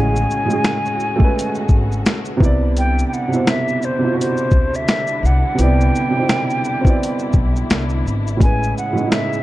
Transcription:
0.00 0.24 A1 medium
0.00 0.35 A2 medium
0.00 2.36 C#3 medium
0.00 0.48 G#3 medium
0.00 1.16 A3 medium
0.00 0.51 C#4 medium
0.00 2.36 C#4 medium
0.00 2.38 F#4 medium
0.00 0.39 G#4 medium
0.00 2.36 G#4 medium
0.00 2.42 C#5 medium
0.00 2.07 G#5 loud
0.16 shaker medium
0.31 shaker soft
0.45 1.01 A2 medium
0.45 1.03 G#3 medium
0.50 1.04 C#4 medium
0.50 1.05 G#4 medium
0.50 shaker soft
0.64 finger snap medium
0.64 snare loud
0.64 closed hi-hat medium
0.64 shaker medium
0.86 shaker soft
1.00 shaker soft
1.16 2.31 G#3 medium
1.16 2.30 A3 medium
1.20 2.32 C#4 medium
1.20 kick medium
1.24 2.34 B4 loud
1.39 closed hi-hat medium
1.39 shaker medium
1.55 shaker soft
1.69 2.00 G#1 medium
1.69 kick medium
1.69 shaker soft
1.92 shaker soft
2.06 finger snap medium
2.06 snare loud
2.06 closed hi-hat medium
2.06 shaker medium
2.25 shaker soft
2.37 3.01 C2 medium
2.37 3.09 C3 medium
2.37 8.36 D3 medium
2.37 8.36 G3 medium
2.37 3.11 B3 medium
2.37 8.36 D4 medium
2.37 9.43 E4 medium
2.37 kick loud
2.42 3.12 E4 medium
2.42 3.13 D5 loud
2.42 shaker soft
2.77 3.05 G5 loud
2.77 closed hi-hat medium
2.77 shaker medium
2.99 shaker medium
3.08 3.15 G5 medium
3.13 3.51 F#5 loud
3.13 shaker medium
3.28 3.85 B2 medium
3.28 3.84 C3 medium
3.33 3.87 E4 medium
3.33 3.88 C5 medium
3.33 shaker soft
3.47 3.86 E5 loud
3.47 finger snap medium
3.47 snare loud
3.47 closed hi-hat medium
3.47 shaker medium
3.68 shaker soft
3.82 4.19 C5 loud
3.82 shaker medium
3.99 5.14 B2 medium
3.99 5.12 C3 medium
4.04 5.15 E4 medium
4.04 4.10 F4 medium
4.13 5.20 F#4 medium
4.20 4.77 C5 loud
4.20 closed hi-hat medium
4.20 shaker medium
4.37 shaker soft
4.51 4.82 D2 medium
4.51 kick loud
4.51 shaker soft
4.74 5.27 E5 loud
4.74 shaker soft
4.88 finger snap medium
4.88 snare loud
4.88 closed hi-hat medium
4.88 shaker medium
5.07 shaker soft
5.23 5.41 C2 medium
5.23 5.62 F#5 medium
5.23 shaker soft
5.54 6.00 C3 medium
5.54 6.01 B3 medium
5.59 5.89 C2 loud
5.59 6.03 E4 medium
5.59 7.71 G5 loud
5.59 closed hi-hat medium
5.59 shaker medium
5.63 6.04 D5 medium
5.81 shaker medium
5.95 shaker soft
6.11 6.68 B2 medium
6.11 6.66 C3 medium
6.16 6.20 D#4 medium
6.16 6.70 C5 medium
6.22 6.72 E4 medium
6.29 finger snap medium
6.29 snare loud
6.29 closed hi-hat medium
6.29 shaker medium
6.50 shaker soft
6.65 shaker soft
6.81 7.96 B3 medium
6.81 7.95 C4 medium
6.81 kick loud
6.86 7.97 E4 medium
6.86 7.99 D5 medium
6.86 shaker soft
7.03 closed hi-hat medium
7.03 shaker medium
7.19 shaker soft
7.33 7.65 B1 medium
7.33 kick loud
7.33 shaker soft
7.56 shaker soft
7.70 8.01 C2 medium
7.70 finger snap medium
7.70 snare loud
7.70 closed hi-hat medium
7.70 shaker medium
7.90 shaker soft
8.06 8.36 G#1 medium
8.06 shaker soft
8.27 shaker soft
8.37 8.71 A1 medium
8.37 8.82 A2 medium
8.37 9.43 C#3 medium
8.37 8.84 G#3 medium
8.37 9.43 B3 medium
8.37 9.43 G#4 medium
8.37 kick loud
8.41 8.85 C#4 medium
8.41 8.86 B4 medium
8.41 8.75 G#5 loud
8.41 closed hi-hat medium
8.41 shaker medium
8.63 shaker soft
8.78 9.10 F#5 medium
8.78 shaker medium
8.93 9.43 A2 medium
8.93 9.43 G#3 medium
8.97 9.43 C#4 medium
8.97 9.04 D#4 medium
8.97 shaker soft
9.07 9.43 E4 medium
9.12 9.43 E5 loud
9.12 finger snap medium
9.12 snare loud
9.12 closed hi-hat medium
9.12 shaker medium
9.33 shaker soft

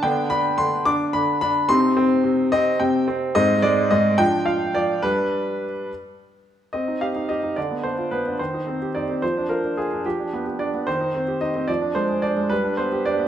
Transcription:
0.03 0.57 D3 medium
0.03 1.65 B3 soft
0.03 0.29 D4 soft
0.03 0.31 G5 medium
0.30 0.85 D4 medium
0.30 0.59 B5 medium
0.58 1.13 D3 medium
0.58 0.86 C6 medium
0.85 1.41 D4 medium
0.85 1.14 D6 loud
1.13 1.68 D3 soft
1.13 1.40 B5 medium
1.41 1.69 D4 medium
1.41 1.69 B5 medium
1.69 2.23 C3 medium
1.69 1.95 C4 medium
1.69 3.32 D#4 medium
1.69 2.52 C6 loud
1.97 2.51 C4 medium
2.24 2.79 C3 medium
2.52 3.06 C4 medium
2.52 2.80 D#5 loud
2.80 3.34 C3 medium
2.80 3.08 G5 medium
3.08 3.34 C4 medium
3.35 3.90 G#2 medium
3.35 4.15 C4 soft
3.35 4.15 D#4 medium
3.35 3.63 D#5 loud
3.62 4.17 G#3 medium
3.62 3.91 D5 medium
3.91 4.18 G#2 medium
3.91 4.19 D#5 medium
4.18 4.74 F3 medium
4.18 5.00 D4 soft
4.18 4.47 G5 loud
4.46 5.02 F4 medium
4.46 4.75 F5 medium
4.75 5.03 F3 soft
4.75 5.03 D5 medium
5.02 5.63 G3 medium
5.02 5.72 D4 soft
5.02 5.89 B4 medium
6.73 7.55 C4 soft
6.73 7.01 D#5 medium
6.88 7.10 D#4 soft
7.01 7.24 G4 soft
7.01 7.29 F5 medium
7.16 7.38 D#4 soft
7.29 7.52 G4 soft
7.29 7.57 D#5 medium
7.43 7.57 D#4 soft
7.56 8.38 D3 soft
7.56 7.84 D5 medium
7.71 7.93 B3 soft
7.83 8.07 D4 soft
7.83 8.12 C5 medium
7.98 8.20 F4 soft
8.11 8.34 B3 soft
8.11 8.39 B4 medium
8.27 8.40 D4 soft
8.39 9.20 D#3 soft
8.39 8.95 C5 medium
8.54 8.76 D#4 soft
8.67 8.89 C4 soft
8.82 9.04 G4 soft
8.95 9.17 D#4 soft
8.95 9.22 D5 medium
9.09 9.23 C4 soft
9.22 10.03 F3 soft
9.22 9.50 C5 medium
9.37 9.59 D4 soft
9.49 9.72 F4 soft
9.49 9.77 A#4 soft
9.64 9.86 D4 soft
9.77 10.00 F4 soft
9.77 10.05 G#4 medium
9.93 10.06 D4 soft
10.06 10.86 F3 soft
10.06 10.45 G4 medium
10.19 10.41 D4 soft
10.33 10.55 B3 soft
10.46 10.68 G4 soft
10.59 10.82 D4 soft
10.59 10.87 D5 medium
10.74 10.88 B3 soft
10.87 11.67 D#3 soft
10.87 11.42 C5 medium
11.01 11.23 D#4 soft
11.14 11.36 C4 soft
11.28 11.50 G4 soft
11.41 11.63 D#4 soft
11.41 11.69 D#5 medium
11.56 11.69 C4 soft
11.68 12.48 F3 soft
11.68 11.96 D5 medium
11.82 12.04 D4 soft
11.95 12.18 G#3 soft
11.95 12.23 C5 medium
12.09 12.31 G#4 soft
12.22 12.45 D4 soft
12.22 12.50 D5 medium
12.37 12.51 G#3 soft
12.49 13.27 G3 soft
12.49 12.78 B4 medium
12.64 12.86 D4 soft
12.77 13.00 B3 soft
12.77 13.05 C5 medium
12.92 13.14 G4 soft
13.05 13.27 D4 soft
13.05 13.27 D5 medium
13.19 13.27 B3 soft

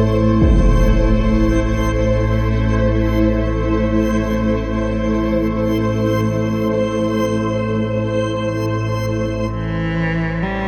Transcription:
0.00 9.49 A1 medium
0.00 9.49 A2 medium
0.00 9.51 A3 medium
0.00 10.67 E4 medium
0.00 10.67 A4 medium
0.00 9.54 C5 medium
0.00 10.67 C5 medium
0.42 impact medium
9.50 10.67 A1 medium
9.50 10.67 A2 medium
9.50 10.44 E3 medium
9.50 10.67 D4 medium
9.50 10.67 A4 medium
10.42 10.67 G3 medium

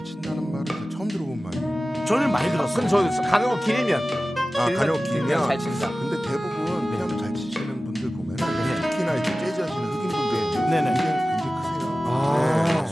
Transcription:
0.00 0.29 E3 medium
0.00 0.24 F#3 medium
0.00 0.25 G#3 medium
0.00 0.27 B3 medium
0.00 0.28 D#4 medium
0.00 0.25 A#4 loud
0.23 0.31 D#3 medium
0.23 1.22 F#3 medium
0.23 1.23 G#3 medium
0.23 1.23 B3 medium
0.23 muted fingered electric bass stroke soft
0.23 kick medium
0.23 closed hi-hat medium
0.28 1.25 E3 medium
0.28 1.24 D#4 medium
0.52 0.67 A#1 medium
0.67 cross-stick loud
0.67 closed hi-hat medium
1.10 closed hi-hat medium
1.51 2.17 B1 loud
1.51 2.01 C#3 medium
1.51 2.01 F#3 medium
1.51 2.02 A#3 medium
1.51 2.03 B3 medium
1.51 kick medium
1.51 closed hi-hat medium
1.56 2.79 D#4 medium
1.56 2.03 D#4 medium
1.95 kick medium
1.95 closed hi-hat medium
2.18 3.30 C#3 medium
2.18 3.30 F#3 medium
2.18 3.31 A#3 medium
2.18 3.31 B3 medium
2.22 3.32 D#4 medium
2.22 muted fingered electric bass stroke soft
2.38 cross-stick loud
2.38 closed hi-hat medium
2.66 muted fingered electric bass stroke soft
2.78 2.85 G#4 medium
2.78 kick medium
2.78 closed hi-hat medium
2.82 3.88 D#2 medium
2.82 3.52 F#4 medium
3.23 kick medium
3.23 closed hi-hat medium
3.50 3.68 A#4 medium
3.65 4.09 C#3 medium
3.65 4.08 F#3 medium
3.65 4.10 A#3 medium
3.65 4.11 B3 medium
3.65 4.31 D5 loud
3.65 closed hi-hat medium
3.70 4.11 F#4 medium
4.08 4.51 F1 medium
4.08 4.80 D#3 medium
4.08 4.80 F#3 medium
4.08 4.81 A3 medium
4.08 4.82 C4 medium
4.08 cross-stick loud
4.08 closed hi-hat medium
4.13 4.82 F4 medium
4.36 4.44 C5 medium
4.52 5.24 C#5 medium
4.52 closed hi-hat medium
4.78 4.95 G1 medium
4.78 kick medium
4.94 5.36 A#1 loud
4.94 5.44 C#3 medium
4.94 5.45 F3 medium
4.94 5.45 G#3 medium
4.94 5.46 A#3 medium
4.94 kick medium
4.94 closed hi-hat medium
5.00 5.47 F4 medium
5.23 5.37 A#4 medium
5.36 5.78 A#1 medium
5.36 5.44 G4 medium
5.36 kick medium
5.36 closed hi-hat medium
5.42 5.81 G#4 medium
5.62 6.67 C#3 medium
5.62 6.68 F3 medium
5.62 6.67 G#3 medium
5.62 6.68 A#3 medium
5.62 cross-stick soft
5.67 6.69 G#4 medium
5.79 5.85 A4 medium
5.79 closed hi-hat medium
5.83 6.28 A#4 medium
5.83 cross-stick loud
6.24 6.64 A#1 medium
6.24 7.54 G#4 medium
6.24 kick medium
6.24 closed hi-hat medium
6.51 cross-stick soft
6.66 7.07 G#1 medium
6.66 7.02 B2 medium
6.66 7.02 F#3 medium
6.66 7.03 G#3 medium
6.66 7.03 A#3 medium
6.66 kick medium
6.66 closed hi-hat medium
6.70 7.04 D#4 medium
7.09 7.74 B1 medium
7.09 8.07 B2 medium
7.09 8.08 F#3 medium
7.09 8.09 G#3 medium
7.09 8.09 A#3 medium
7.09 kick medium
7.09 closed hi-hat medium
7.13 8.10 D#4 medium
7.35 kick medium
7.53 cross-stick loud
7.53 closed hi-hat medium
7.79 7.97 G#1 medium
7.95 8.36 F#1 medium
7.95 closed hi-hat medium
8.38 8.79 A1 loud
8.38 9.67 E3 medium
8.38 9.68 A3 medium
8.38 9.68 B3 medium
8.38 9.69 C#4 medium
8.38 kick medium
8.38 closed hi-hat medium
8.38 crash medium
8.38 shaker medium
8.42 8.80 E4 medium
8.42 9.69 G#4 medium
8.64 shaker soft
8.81 9.72 D#4 medium
8.81 kick medium
8.81 closed hi-hat medium
9.07 9.46 B1 medium
9.07 shaker soft
9.24 9.44 G#3 medium
9.24 9.44 C#4 medium
9.24 9.45 E4 medium
9.24 9.45 G#4 medium
9.24 finger snap medium
9.24 snare loud
9.24 closed hi-hat medium
9.24 shaker medium
9.28 finger snap medium
9.49 shaker soft
9.67 9.90 A1 medium
9.67 10.11 G#4 medium
9.67 kick medium
9.67 closed hi-hat medium
9.92 10.32 A2 medium
9.92 shaker soft
10.09 10.57 G#4 loud
10.09 kick medium
10.09 closed hi-hat medium
10.09 shaker medium
10.35 shaker medium
10.52 10.77 A1 medium
10.52 11.50 E3 medium
10.52 11.51 A3 medium
10.52 11.52 B3 medium
10.52 11.52 C#4 medium
10.52 11.42 F#4 medium
10.52 closed hi-hat medium
10.52 shaker soft
10.56 11.53 E4 medium
10.77 10.96 A2 medium
10.77 shaker soft
10.96 finger snap medium
10.96 snare loud
10.96 closed hi-hat medium
10.96 shaker medium
11.00 finger snap medium
11.19 shaker soft
11.38 11.79 F#1 medium
11.38 11.63 E4 medium
11.38 closed hi-hat medium
11.38 shaker soft
11.63 12.80 E4 medium
11.63 kick medium
11.63 shaker soft
11.80 12.22 E1 loud
11.80 12.80 E3 medium
11.80 12.80 G#3 medium
11.80 12.80 B3 medium
11.80 12.80 D#5 medium
11.80 kick medium
11.80 closed hi-hat medium
11.80 shaker medium
11.85 11.91 E4 medium
11.92 12.80 F#4 medium
12.05 shaker soft
12.23 kick medium
12.23 closed hi-hat medium
12.48 12.80 E1 medium
12.48 shaker soft
12.66 12.80 F#3 medium
12.66 12.80 B3 medium
12.66 12.80 D#4 medium
12.66 12.80 G#4 medium
12.66 finger snap medium
12.66 closed hi-hat medium
12.66 shaker medium
12.70 finger snap medium
12.70 snare loud

